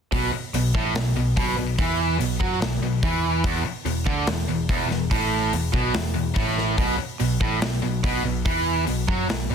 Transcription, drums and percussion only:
0.12 kick, open hi-hat
0.54 open hi-hat
0.75 kick
0.95 snare, open hi-hat
1.37 kick, open hi-hat
1.79 kick, open hi-hat
2.20 open hi-hat
2.41 kick
2.62 snare, open hi-hat
3.03 kick, open hi-hat
3.44 kick, open hi-hat
3.86 open hi-hat
4.07 kick
4.27 snare, open hi-hat
4.69 kick, open hi-hat
4.91 snare
5.11 kick, open hi-hat
5.53 open hi-hat
5.74 kick
5.94 snare, open hi-hat
6.36 kick, open hi-hat
6.58 snare
6.78 kick, open hi-hat
7.20 open hi-hat
7.41 kick
7.62 snare, open hi-hat
8.04 kick, open hi-hat
8.46 kick, open hi-hat
8.87 open hi-hat
9.08 kick
9.29 snare, open hi-hat

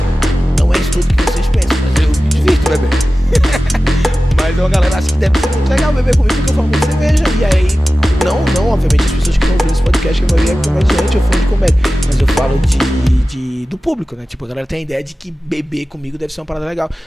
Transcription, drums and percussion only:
0.23 snare, closed hi-hat
0.58 kick, closed hi-hat
0.75 snare, open hi-hat
0.93 closed hi-hat
1.02 open hi-hat
1.10 kick
1.19 snare
1.27 snare, closed hi-hat
1.36 closed hi-hat
1.54 kick
1.62 closed hi-hat
1.71 snare
1.97 kick, snare, closed hi-hat
2.14 open hi-hat
2.31 closed hi-hat
2.49 kick, snare
2.66 snare, closed hi-hat
2.75 closed hi-hat
2.92 snare
3.01 closed hi-hat
3.35 kick, closed hi-hat
3.44 snare
3.53 open hi-hat
3.70 closed hi-hat
3.87 snare
4.05 snare, closed hi-hat
4.14 closed hi-hat
4.31 kick
4.39 snare, closed hi-hat
4.74 kick, closed hi-hat
4.83 snare
4.91 open hi-hat
5.09 closed hi-hat
5.26 kick
5.35 snare
5.43 snare, closed hi-hat
5.53 closed hi-hat
5.78 snare, closed hi-hat
6.13 kick, closed hi-hat
6.30 snare, open hi-hat
6.48 closed hi-hat
6.74 snare
6.82 snare, closed hi-hat
6.91 closed hi-hat
7.09 kick
7.17 closed hi-hat
7.26 snare
7.52 kick, snare, closed hi-hat
7.69 open hi-hat
7.86 closed hi-hat
8.04 kick, snare
8.21 snare, closed hi-hat
8.30 closed hi-hat
8.48 snare
8.56 closed hi-hat
8.90 kick, closed hi-hat
9.00 snare
9.08 open hi-hat
9.25 closed hi-hat
9.42 snare
9.60 snare, closed hi-hat
9.69 closed hi-hat
9.86 kick
9.94 snare, closed hi-hat
10.29 kick, closed hi-hat
10.38 snare
10.46 open hi-hat
10.64 closed hi-hat
10.81 kick
10.90 snare
10.98 snare, closed hi-hat
11.08 closed hi-hat
11.33 snare, closed hi-hat
11.68 kick, closed hi-hat
11.85 snare, open hi-hat
12.03 closed hi-hat
12.12 open hi-hat
12.20 kick
12.29 snare
12.37 snare, closed hi-hat
12.64 kick
12.72 closed hi-hat
12.81 snare
13.07 kick

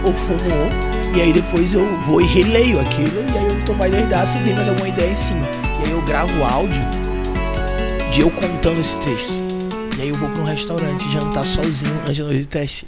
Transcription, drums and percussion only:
0.07 closed hi-hat
0.18 closed hi-hat
0.39 closed hi-hat
0.50 closed hi-hat
0.60 closed hi-hat
0.71 closed hi-hat
0.82 closed hi-hat
0.92 closed hi-hat
1.03 closed hi-hat
1.14 open hi-hat
1.35 snare, clap, closed hi-hat
1.46 closed hi-hat
1.57 snare, clap, closed hi-hat
1.68 closed hi-hat
2.25 closed hi-hat
2.32 closed hi-hat
2.42 snare, clap, closed hi-hat
2.53 closed hi-hat
2.64 closed hi-hat
2.75 closed hi-hat
2.85 closed hi-hat
3.07 snare, clap, closed hi-hat
3.18 closed hi-hat
3.28 closed hi-hat
3.39 closed hi-hat
3.50 closed hi-hat
3.60 closed hi-hat
3.82 closed hi-hat
3.92 closed hi-hat
4.03 closed hi-hat
4.14 closed hi-hat
4.25 closed hi-hat
4.35 closed hi-hat
4.46 closed hi-hat
4.57 open hi-hat
4.78 snare, clap, closed hi-hat
4.89 closed hi-hat
5.00 snare, clap, closed hi-hat
5.10 closed hi-hat
5.21 closed hi-hat
5.32 closed hi-hat
5.53 closed hi-hat
5.64 closed hi-hat
5.75 closed hi-hat
5.85 snare, clap, closed hi-hat
5.96 closed hi-hat
6.07 closed hi-hat
6.17 closed hi-hat
6.28 closed hi-hat
6.49 snare, clap, closed hi-hat
6.60 closed hi-hat
6.71 closed hi-hat
6.82 closed hi-hat
6.92 closed hi-hat
7.03 closed hi-hat
7.25 closed hi-hat
7.35 closed hi-hat
7.46 closed hi-hat
7.57 closed hi-hat
7.67 closed hi-hat
7.78 closed hi-hat
7.89 closed hi-hat
8.00 open hi-hat
8.21 snare, clap, closed hi-hat
8.32 closed hi-hat
8.42 snare, clap, closed hi-hat
8.53 closed hi-hat
8.64 closed hi-hat
8.75 closed hi-hat
8.96 closed hi-hat
9.03 closed hi-hat
9.07 closed hi-hat, crash
9.10 closed hi-hat
9.17 closed hi-hat
9.28 closed hi-hat
9.39 closed hi-hat
9.50 closed hi-hat
9.60 closed hi-hat
9.71 closed hi-hat
9.92 snare, clap, closed hi-hat
10.03 closed hi-hat
10.14 closed hi-hat
10.25 closed hi-hat
10.35 closed hi-hat
10.46 closed hi-hat
10.57 closed hi-hat
10.78 closed hi-hat
10.89 closed hi-hat
11.00 closed hi-hat
11.10 closed hi-hat
11.21 closed hi-hat
11.32 closed hi-hat
11.42 open hi-hat
11.64 snare, clap, closed hi-hat
11.75 closed hi-hat
11.85 snare, clap, closed hi-hat
11.96 closed hi-hat

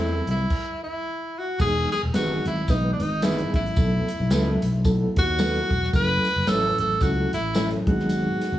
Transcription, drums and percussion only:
0.27 closed hi-hat
0.50 kick, crash
1.60 kick, crash, tambourine
1.92 snare, closed hi-hat
2.14 snare, closed hi-hat, tambourine
2.45 closed hi-hat
2.68 kick, closed hi-hat, tambourine
3.00 closed hi-hat
3.22 snare, closed hi-hat, tambourine
3.38 closed hi-hat
3.54 kick, closed hi-hat
3.66 closed hi-hat
3.76 kick, closed hi-hat, tambourine
4.08 closed hi-hat
4.30 snare, closed hi-hat, tambourine
4.62 closed hi-hat
4.84 kick, closed hi-hat, tambourine
5.16 kick, closed hi-hat
5.38 snare, closed hi-hat, tambourine
5.55 closed hi-hat
5.71 kick, closed hi-hat
5.83 snare
5.93 kick, closed hi-hat, tambourine
6.25 snare, closed hi-hat
6.47 snare, closed hi-hat, tambourine
6.78 closed hi-hat
7.01 kick, closed hi-hat, tambourine
7.33 closed hi-hat
7.55 snare, closed hi-hat, tambourine
7.71 closed hi-hat
7.87 kick, closed hi-hat
8.00 snare
8.09 closed hi-hat, tambourine
8.41 snare, closed hi-hat

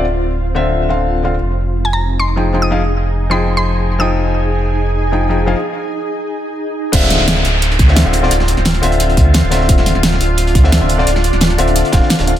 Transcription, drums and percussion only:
6.93 kick, closed hi-hat, crash
7.02 snare
7.10 snare, closed hi-hat
7.20 snare
7.28 snare, closed hi-hat
7.36 snare
7.45 closed hi-hat, open hi-hat
7.62 closed hi-hat
7.71 closed hi-hat
7.79 kick, closed hi-hat
7.88 snare
7.96 snare, closed hi-hat
8.13 closed hi-hat, open hi-hat
8.23 snare
8.31 closed hi-hat
8.40 snare
8.48 closed hi-hat
8.57 snare
8.65 snare, closed hi-hat
8.74 snare, closed hi-hat
8.83 closed hi-hat, open hi-hat
8.92 closed hi-hat
9.00 closed hi-hat
9.10 closed hi-hat
9.17 kick, closed hi-hat
9.34 snare, closed hi-hat
9.51 snare, closed hi-hat, open hi-hat
9.61 snare
9.69 kick, closed hi-hat
9.78 snare
9.86 snare, closed hi-hat
9.95 snare
10.03 snare, closed hi-hat
10.12 snare
10.21 closed hi-hat, open hi-hat
10.38 closed hi-hat
10.47 closed hi-hat
10.55 kick, closed hi-hat
10.64 snare
10.72 snare, closed hi-hat
10.89 closed hi-hat, open hi-hat
10.99 snare
11.07 closed hi-hat
11.16 snare
11.24 closed hi-hat
11.33 snare
11.41 snare, closed hi-hat
11.50 snare, closed hi-hat
11.58 closed hi-hat, open hi-hat
11.67 closed hi-hat
11.76 closed hi-hat
11.85 closed hi-hat
11.93 kick, snare, closed hi-hat
12.03 snare
12.10 snare, closed hi-hat
12.19 snare, closed hi-hat
12.27 snare, open hi-hat

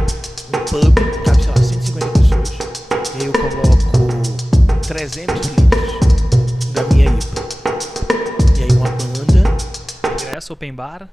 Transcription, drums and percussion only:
0.09 shaker
0.24 closed hi-hat, shaker
0.38 closed hi-hat, shaker
0.54 darbuka tek, shaker
0.67 closed hi-hat, shaker
0.82 kick, closed hi-hat, shaker
0.97 cross-stick, closed hi-hat, shaker
1.12 darbuka ka, shaker
1.26 kick, closed hi-hat, darbuka ka, shaker
1.34 closed hi-hat
1.42 closed hi-hat, shaker
1.56 closed hi-hat, darbuka dum, shaker
1.72 shaker
1.86 shaker
2.01 closed hi-hat, darbuka ka, darbuka tek, shaker
2.15 kick, closed hi-hat, shaker
2.32 darbuka tek, shaker
2.45 shaker
2.60 closed hi-hat, darbuka ka, shaker
2.75 closed hi-hat, shaker
2.91 darbuka tek, shaker
3.05 closed hi-hat, shaker
3.20 closed hi-hat, darbuka ka, shaker
3.34 cross-stick, closed hi-hat, shaker
3.51 darbuka ka, shaker
3.64 kick, closed hi-hat, shaker
3.72 closed hi-hat
3.80 closed hi-hat, shaker
3.94 closed hi-hat, darbuka dum, shaker
4.09 darbuka ka, darbuka tek, shaker
4.24 shaker
4.39 closed hi-hat, shaker
4.53 kick, closed hi-hat, shaker
4.69 darbuka tek, shaker
4.83 shaker
4.98 closed hi-hat, shaker
5.12 closed hi-hat, shaker
5.28 darbuka tek, shaker
5.43 closed hi-hat, shaker
5.58 kick, closed hi-hat, shaker
5.72 cross-stick, closed hi-hat, shaker
5.88 darbuka ka, shaker
6.02 kick, closed hi-hat, darbuka ka, shaker
6.10 closed hi-hat
6.18 closed hi-hat, shaker
6.32 closed hi-hat, darbuka dum, shaker
6.48 shaker
6.61 shaker
6.76 closed hi-hat, darbuka ka, darbuka tek, shaker
6.91 kick, closed hi-hat, shaker
7.06 darbuka tek, shaker
7.21 shaker
7.36 closed hi-hat, darbuka ka, shaker
7.51 closed hi-hat, shaker
7.66 darbuka tek, shaker
7.80 closed hi-hat, shaker
7.96 closed hi-hat, darbuka ka, shaker
8.10 cross-stick, closed hi-hat, shaker
8.26 darbuka ka, shaker
8.39 kick, closed hi-hat, shaker
8.47 closed hi-hat
8.55 closed hi-hat, shaker
8.69 closed hi-hat, darbuka dum, shaker
8.85 darbuka ka, darbuka tek, shaker
9.00 shaker
9.15 closed hi-hat, shaker
9.29 kick, closed hi-hat, shaker
9.45 darbuka tek, shaker
9.59 shaker
9.74 closed hi-hat, shaker
9.89 closed hi-hat, shaker
10.04 darbuka tek, shaker
10.18 closed hi-hat, shaker

